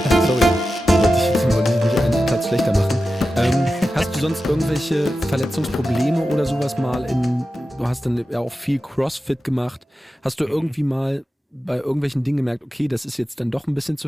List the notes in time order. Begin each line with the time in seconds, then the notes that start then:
0.10 F2 E4 F4 A4, high bongo, high conga, high timbale, long guiro, maracas
0.41 F2 E4 F4 A4, high bongo, high conga, high timbale, long guiro, maracas
0.88 F2 E4 F4 A4 E5, high bongo, high conga, high timbale, long guiro, maracas
1.03 F2 F3 F4 F5, high bongo, high timbale, long guiro, maracas
1.19 C5, high conga, high timbale, maracas
1.34 A3 A4 C5, high bongo, high conga, high timbale, low timbale, short guiro, maracas
1.50 A2 A3 A4 C5 D5, high bongo, short guiro, maracas
1.66 high bongo, high conga, high timbale, long guiro, maracas
1.81 A3 A4 C5, high bongo, high conga, high timbale, maracas
1.97 C2, high bongo, low bongo, low timbale, short guiro, maracas
2.12 E3 E4 E5, high bongo, high conga, high timbale, short guiro, maracas
2.28 high bongo, high conga, high timbale, long guiro, maracas
2.43 G3 G4 A#4, high conga, maracas
2.59 E3 E4 E5, high bongo, high conga, high timbale, low timbale, short guiro, maracas
2.74 G2 G3 G4 A#4, high bongo, high conga, short guiro, maracas
2.90 high bongo, high conga, high timbale, long guiro, maracas
3.06 G3 G4 A#4, high bongo, high conga, maracas
3.21 F2, high bongo, low bongo, high conga, high timbale, low timbale, short guiro, maracas
3.36 F3 F4 F5, high bongo, high conga, high timbale, short guiro, maracas
3.51 F3 F4 F5, high bongo, high conga, high timbale, long guiro, maracas
3.67 high conga, high timbale, maracas
3.82 A3 A4 C5, high bongo, high conga, high timbale, low timbale, short guiro, maracas
3.98 F2 A3 A4 C5, high bongo, short guiro, maracas
4.13 high bongo, high conga, high timbale, long guiro, maracas
4.29 A3 A4 C5, high bongo, high conga, high timbale, maracas
4.45 C2, high bongo, low bongo, high conga, low timbale, short guiro, maracas
4.60 E3 E4 E5, high bongo, high conga, high timbale, short guiro, maracas
4.75 high bongo, high conga, high timbale, long guiro, maracas
4.90 G3 G4 A#4, high conga, maracas
5.06 E3 E4 E5, high bongo, high conga, high timbale, low timbale, short guiro, maracas
5.21 G2 G3 G4 A#4, high bongo, high conga, short guiro, maracas
5.32 high bongo
5.37 high conga, high timbale, long guiro, maracas
5.43 high bongo
5.53 G3 G4 A#4, high bongo, high conga, maracas
5.64 low bongo
5.68 F2, high conga, high timbale, low timbale, short guiro, maracas
5.74 low bongo
5.84 F3 F4 E5 F5, low bongo, high timbale, short guiro, maracas
5.95 low bongo, high timbale
5.99 F3 F4 F5, high bongo, high conga, maracas
6.15 C5, high conga, high timbale, maracas
6.30 A3 A4 C5, high bongo, high conga, high timbale, low timbale, maracas
6.46 A2 A3 A4 C5 F5, high bongo, maracas
6.61 high bongo, high conga, high timbale, maracas
6.77 A3 A4 C5, high bongo, high conga, high timbale, maracas
6.92 C2, high bongo, low bongo, high conga, low timbale, maracas
7.08 E3 E4 E5 G5, high bongo, high conga, high timbale, maracas
7.23 high bongo, high conga, high timbale, maracas
7.39 G3 G4 A#4, high conga, maracas
7.54 E3 E4 E5, high bongo, high conga, high timbale, low timbale, maracas
7.70 C2 G3 G4 A#4, high bongo, high conga, maracas
7.85 high bongo, high conga, high timbale, maracas
8.01 G3 G4 A#4, high bongo, high conga, maracas
8.16 F2, high bongo, low bongo, high conga, high timbale, low timbale, maracas
8.32 F3 F4 E5 F5, high bongo, high conga, high timbale, maracas
8.47 F3 F4 F5, high bongo, high conga, high timbale, maracas
8.62 C5, high conga, high timbale, maracas
8.78 A3 A4 C5 D5, high bongo, high conga, high timbale, low timbale, maracas
8.93 C2 A3 A4 C5 E5, high bongo, maracas
9.08 C5, high bongo, high conga, high timbale, maracas
9.24 A3 A4 C5, high bongo, high conga, high timbale, maracas
9.40 C2, high bongo, low bongo, high conga, low timbale, maracas
9.55 E3 E4 D5 E5, high bongo, high conga, high timbale, maracas
9.71 E5, high bongo, high conga, high timbale, maracas
9.86 G3 G4 A#4, high conga, high timbale, maracas
10.01 E3 E4 E5, high bongo, high conga, low timbale, maracas
10.17 C2 G3 G4 A#4, high bongo, high conga, low timbale, maracas
10.33 high bongo, maracas
10.48 G3 G4 A#4, low bongo, low conga, low timbale, maracas
10.63 C2, low bongo, low conga, low timbale, maracas
10.79 E3 E4 E5, low bongo, low conga, low timbale, maracas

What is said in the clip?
Sorry. Wollte ich jetzt wollte ich nicht einen Platz schlechter machen. Ähm, hast du sonst irgendwelche Verletzungsprobleme oder sowas mal in, du hast dann ja auch viel Crossfit gemacht. Hast du mhm. irgendwie mal bei irgendwelchen Dingen gemerkt, okay, das ist jetzt dann doch ein bisschen zu